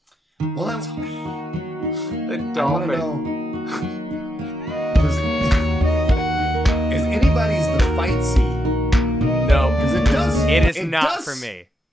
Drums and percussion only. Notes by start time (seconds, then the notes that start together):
4.96 kick
5.52 kick, clap
6.09 kick
6.66 kick, clap
7.23 kick
7.79 kick, clap
8.36 kick
8.93 kick, clap
9.50 kick
10.06 kick, clap
10.63 kick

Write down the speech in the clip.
Well, I, The I want dolphin. to know. Does it, is anybody's the fight scene? No. Because it does. It is not does- for me.